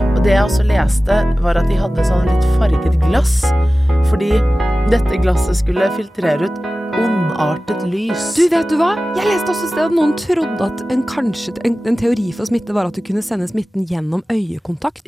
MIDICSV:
0, 0, Header, 1, 4, 480
1, 0, Start_track
1, 0, Key_signature, 4, "major"
1, 0, Tempo, 582524
1, 907, Time_signature, 4, 2, 24, 8
1, 12165, End_track
2, 0, Start_track
2, 0, Title_t, "Soft synth lead"
2, 0, Program_c, 0, 80
2, 0, Note_on_c, 0, 59, 91
2, 432, Note_off_c, 0, 59, 0
2, 12165, End_track
3, 0, Start_track
3, 0, Title_t, "Tine electric piano"
3, 0, Program_c, 1, 4
3, 0, Note_on_c, 1, 47, 96
3, 0, Note_on_c, 1, 54, 87
3, 0, Note_on_c, 1, 56, 82
3, 0, Note_on_c, 1, 63, 100
3, 292, Note_off_c, 1, 47, 0
3, 292, Note_off_c, 1, 54, 0
3, 293, Note_off_c, 1, 56, 0
3, 294, Note_off_c, 1, 63, 0
3, 324, Note_on_c, 1, 47, 79
3, 325, Note_on_c, 1, 54, 69
3, 327, Note_on_c, 1, 56, 74
3, 329, Note_on_c, 1, 63, 86
3, 455, Note_off_c, 1, 47, 0
3, 456, Note_off_c, 1, 54, 0
3, 457, Note_off_c, 1, 56, 0
3, 458, Note_off_c, 1, 63, 0
3, 564, Note_on_c, 1, 47, 77
3, 565, Note_on_c, 1, 54, 72
3, 567, Note_on_c, 1, 56, 73
3, 568, Note_on_c, 1, 63, 88
3, 695, Note_off_c, 1, 47, 0
3, 696, Note_off_c, 1, 54, 0
3, 697, Note_off_c, 1, 56, 0
3, 698, Note_off_c, 1, 63, 0
3, 905, Note_on_c, 1, 47, 89
3, 906, Note_on_c, 1, 52, 84
3, 908, Note_on_c, 1, 56, 81
3, 910, Note_on_c, 1, 64, 101
3, 1067, Note_off_c, 1, 47, 0
3, 1067, Note_off_c, 1, 52, 0
3, 1068, Note_off_c, 1, 56, 0
3, 1069, Note_off_c, 1, 64, 0
3, 1284, Note_on_c, 1, 47, 72
3, 1286, Note_on_c, 1, 52, 72
3, 1288, Note_on_c, 1, 56, 70
3, 1289, Note_on_c, 1, 64, 83
3, 1602, Note_off_c, 1, 47, 0
3, 1603, Note_off_c, 1, 52, 0
3, 1604, Note_off_c, 1, 56, 0
3, 1604, Note_off_c, 1, 64, 0
3, 1625, Note_on_c, 1, 47, 75
3, 1626, Note_on_c, 1, 52, 69
3, 1628, Note_on_c, 1, 56, 72
3, 1630, Note_on_c, 1, 64, 87
3, 1850, Note_off_c, 1, 47, 0
3, 1851, Note_off_c, 1, 52, 0
3, 1852, Note_off_c, 1, 56, 0
3, 1852, Note_off_c, 1, 64, 0
3, 1864, Note_on_c, 1, 51, 86
3, 1866, Note_on_c, 1, 54, 83
3, 1868, Note_on_c, 1, 59, 83
3, 1869, Note_on_c, 1, 66, 98
3, 2212, Note_off_c, 1, 51, 0
3, 2212, Note_off_c, 1, 54, 0
3, 2213, Note_off_c, 1, 59, 0
3, 2214, Note_off_c, 1, 66, 0
3, 2244, Note_on_c, 1, 51, 73
3, 2246, Note_on_c, 1, 54, 67
3, 2247, Note_on_c, 1, 59, 69
3, 2249, Note_on_c, 1, 66, 83
3, 2376, Note_off_c, 1, 51, 0
3, 2377, Note_off_c, 1, 54, 0
3, 2377, Note_off_c, 1, 59, 0
3, 2378, Note_off_c, 1, 66, 0
3, 2484, Note_on_c, 1, 51, 77
3, 2485, Note_on_c, 1, 54, 71
3, 2487, Note_on_c, 1, 59, 69
3, 2489, Note_on_c, 1, 66, 81
3, 2616, Note_off_c, 1, 51, 0
3, 2616, Note_off_c, 1, 54, 0
3, 2617, Note_off_c, 1, 59, 0
3, 2618, Note_off_c, 1, 66, 0
3, 2825, Note_on_c, 1, 52, 88
3, 2826, Note_on_c, 1, 59, 84
3, 2828, Note_on_c, 1, 61, 85
3, 2830, Note_on_c, 1, 68, 99
3, 2987, Note_off_c, 1, 52, 0
3, 2987, Note_off_c, 1, 59, 0
3, 2988, Note_off_c, 1, 61, 0
3, 2989, Note_off_c, 1, 68, 0
3, 3204, Note_on_c, 1, 52, 75
3, 3206, Note_on_c, 1, 59, 68
3, 3207, Note_on_c, 1, 61, 71
3, 3209, Note_on_c, 1, 68, 81
3, 3522, Note_off_c, 1, 52, 0
3, 3523, Note_off_c, 1, 59, 0
3, 3523, Note_off_c, 1, 61, 0
3, 3524, Note_off_c, 1, 68, 0
3, 3545, Note_on_c, 1, 52, 74
3, 3547, Note_on_c, 1, 59, 69
3, 3548, Note_on_c, 1, 61, 67
3, 3550, Note_on_c, 1, 68, 83
3, 3770, Note_off_c, 1, 52, 0
3, 3771, Note_off_c, 1, 59, 0
3, 3772, Note_off_c, 1, 61, 0
3, 3772, Note_off_c, 1, 68, 0
3, 3785, Note_on_c, 1, 54, 91
3, 3786, Note_on_c, 1, 59, 84
3, 3788, Note_on_c, 1, 63, 76
3, 3790, Note_on_c, 1, 68, 100
3, 4132, Note_off_c, 1, 54, 0
3, 4133, Note_off_c, 1, 59, 0
3, 4134, Note_off_c, 1, 63, 0
3, 4134, Note_off_c, 1, 68, 0
3, 4164, Note_on_c, 1, 54, 74
3, 4166, Note_on_c, 1, 59, 66
3, 4167, Note_on_c, 1, 63, 68
3, 4169, Note_on_c, 1, 68, 84
3, 4296, Note_off_c, 1, 54, 0
3, 4296, Note_off_c, 1, 59, 0
3, 4297, Note_off_c, 1, 63, 0
3, 4298, Note_off_c, 1, 68, 0
3, 4404, Note_on_c, 1, 54, 73
3, 4405, Note_on_c, 1, 59, 70
3, 4407, Note_on_c, 1, 63, 69
3, 4408, Note_on_c, 1, 68, 82
3, 4535, Note_off_c, 1, 54, 0
3, 4536, Note_off_c, 1, 59, 0
3, 4537, Note_off_c, 1, 63, 0
3, 4538, Note_off_c, 1, 68, 0
3, 4745, Note_on_c, 1, 56, 91
3, 4746, Note_on_c, 1, 59, 81
3, 4748, Note_on_c, 1, 64, 80
3, 4750, Note_on_c, 1, 71, 102
3, 4907, Note_off_c, 1, 56, 0
3, 4907, Note_off_c, 1, 59, 0
3, 4908, Note_off_c, 1, 64, 0
3, 4909, Note_off_c, 1, 71, 0
3, 5125, Note_on_c, 1, 56, 76
3, 5127, Note_on_c, 1, 59, 67
3, 5128, Note_on_c, 1, 64, 68
3, 5130, Note_on_c, 1, 71, 81
3, 5442, Note_off_c, 1, 56, 0
3, 5443, Note_off_c, 1, 59, 0
3, 5444, Note_off_c, 1, 64, 0
3, 5445, Note_off_c, 1, 71, 0
3, 5466, Note_on_c, 1, 56, 76
3, 5468, Note_on_c, 1, 59, 68
3, 5469, Note_on_c, 1, 64, 70
3, 5471, Note_on_c, 1, 71, 80
3, 5690, Note_off_c, 1, 56, 0
3, 5691, Note_off_c, 1, 59, 0
3, 5692, Note_off_c, 1, 64, 0
3, 5693, Note_off_c, 1, 71, 0
3, 5706, Note_on_c, 1, 54, 84
3, 5708, Note_on_c, 1, 59, 76
3, 5709, Note_on_c, 1, 63, 84
3, 5711, Note_on_c, 1, 71, 95
3, 6053, Note_off_c, 1, 54, 0
3, 6053, Note_off_c, 1, 59, 0
3, 6054, Note_off_c, 1, 63, 0
3, 6055, Note_off_c, 1, 71, 0
3, 6085, Note_on_c, 1, 54, 72
3, 6086, Note_on_c, 1, 59, 70
3, 6088, Note_on_c, 1, 63, 69
3, 6090, Note_on_c, 1, 71, 82
3, 6216, Note_off_c, 1, 54, 0
3, 6217, Note_off_c, 1, 59, 0
3, 6217, Note_off_c, 1, 63, 0
3, 6218, Note_off_c, 1, 71, 0
3, 6324, Note_on_c, 1, 54, 71
3, 6326, Note_on_c, 1, 59, 68
3, 6327, Note_on_c, 1, 63, 68
3, 6329, Note_on_c, 1, 71, 83
3, 6456, Note_off_c, 1, 54, 0
3, 6457, Note_off_c, 1, 59, 0
3, 6457, Note_off_c, 1, 63, 0
3, 6458, Note_off_c, 1, 71, 0
3, 6665, Note_on_c, 1, 56, 92
3, 6667, Note_on_c, 1, 61, 81
3, 6668, Note_on_c, 1, 64, 81
3, 6670, Note_on_c, 1, 71, 97
3, 6827, Note_off_c, 1, 56, 0
3, 6828, Note_off_c, 1, 61, 0
3, 6828, Note_off_c, 1, 64, 0
3, 6829, Note_off_c, 1, 71, 0
3, 7044, Note_on_c, 1, 56, 73
3, 7046, Note_on_c, 1, 61, 66
3, 7047, Note_on_c, 1, 64, 68
3, 7049, Note_on_c, 1, 71, 85
3, 7362, Note_off_c, 1, 56, 0
3, 7363, Note_off_c, 1, 61, 0
3, 7363, Note_off_c, 1, 64, 0
3, 7364, Note_off_c, 1, 71, 0
3, 7385, Note_on_c, 1, 56, 73
3, 7386, Note_on_c, 1, 61, 69
3, 7388, Note_on_c, 1, 64, 69
3, 7389, Note_on_c, 1, 71, 83
3, 7610, Note_off_c, 1, 56, 0
3, 7611, Note_off_c, 1, 61, 0
3, 7611, Note_off_c, 1, 64, 0
3, 7612, Note_off_c, 1, 71, 0
3, 7624, Note_on_c, 1, 56, 83
3, 7626, Note_on_c, 1, 63, 77
3, 7628, Note_on_c, 1, 66, 79
3, 7629, Note_on_c, 1, 71, 93
3, 7972, Note_off_c, 1, 56, 0
3, 7973, Note_off_c, 1, 63, 0
3, 7973, Note_off_c, 1, 66, 0
3, 7974, Note_off_c, 1, 71, 0
3, 8004, Note_on_c, 1, 56, 71
3, 8005, Note_on_c, 1, 63, 65
3, 8007, Note_on_c, 1, 66, 65
3, 8009, Note_on_c, 1, 71, 79
3, 8135, Note_off_c, 1, 56, 0
3, 8136, Note_off_c, 1, 63, 0
3, 8137, Note_off_c, 1, 66, 0
3, 8138, Note_off_c, 1, 71, 0
3, 8244, Note_on_c, 1, 56, 69
3, 8246, Note_on_c, 1, 63, 67
3, 8247, Note_on_c, 1, 66, 65
3, 8249, Note_on_c, 1, 71, 82
3, 8375, Note_off_c, 1, 56, 0
3, 8376, Note_off_c, 1, 63, 0
3, 8377, Note_off_c, 1, 66, 0
3, 8378, Note_off_c, 1, 71, 0
3, 8583, Note_on_c, 1, 56, 84
3, 8586, Note_on_c, 1, 59, 76
3, 8589, Note_on_c, 1, 64, 71
3, 8591, Note_on_c, 1, 71, 87
3, 11211, Note_off_c, 1, 56, 0
3, 11214, Note_off_c, 1, 59, 0
3, 11216, Note_off_c, 1, 64, 0
3, 11219, Note_off_c, 1, 71, 0
3, 12165, End_track
4, 0, Start_track
4, 0, Title_t, "Sub bass"
4, 0, Program_c, 2, 38
4, 0, Note_on_c, 2, 32, 102
4, 362, Note_off_c, 2, 32, 0
4, 427, Note_on_c, 2, 35, 97
4, 635, Note_off_c, 2, 35, 0
4, 668, Note_on_c, 2, 32, 95
4, 875, Note_off_c, 2, 32, 0
4, 908, Note_on_c, 2, 28, 113
4, 1496, Note_off_c, 2, 28, 0
4, 1627, Note_on_c, 2, 32, 101
4, 1834, Note_off_c, 2, 32, 0
4, 1868, Note_on_c, 2, 35, 104
4, 2282, Note_off_c, 2, 35, 0
4, 2347, Note_on_c, 2, 37, 87
4, 2555, Note_off_c, 2, 37, 0
4, 2587, Note_on_c, 2, 35, 95
4, 2795, Note_off_c, 2, 35, 0
4, 2827, Note_on_c, 2, 37, 105
4, 3415, Note_off_c, 2, 37, 0
4, 3548, Note_on_c, 2, 35, 101
4, 3755, Note_off_c, 2, 35, 0
4, 3788, Note_on_c, 2, 32, 98
4, 4202, Note_off_c, 2, 32, 0
4, 4268, Note_on_c, 2, 35, 91
4, 4475, Note_off_c, 2, 35, 0
4, 4507, Note_on_c, 2, 32, 87
4, 4715, Note_off_c, 2, 32, 0
4, 12165, End_track
0, 0, End_of_file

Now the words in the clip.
Og det jeg også leste, var at de hadde sånn litt farget glass. Fordi dette glasset skulle filtrere ut ondartet lys. Du, vet du hva? Jeg leste også at noen trodde at en, kanskje, en, en teori for smitte var at du kunne sende smitten gjennom øyekontakt.